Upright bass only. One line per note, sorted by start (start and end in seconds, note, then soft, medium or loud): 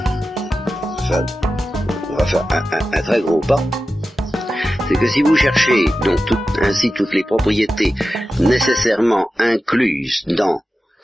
0.06 0.19 G#1 loud
0.52 0.65 C2 medium
0.98 1.24 B1 medium
1.43 1.57 G#1 medium
1.74 1.87 F#1 medium
2.20 2.33 F#1 loud
2.35 2.49 G1 medium
2.50 2.64 G#1 loud
2.97 3.10 C2 medium
3.43 3.69 B1 medium
3.88 4.01 G#1 medium
4.19 4.32 F#1 medium
4.64 4.77 F#1 medium
4.80 4.93 G1 medium
4.95 5.08 G#1 loud
5.41 5.54 B1 medium
5.87 6.13 G#1 medium
6.17 6.30 G#2 loud
6.48 6.61 G#2 loud
6.63 6.76 G#2 medium
7.40 7.53 G#1 medium
7.85 7.98 C2 medium
8.31 8.57 B1 medium
8.77 8.84 G#1 medium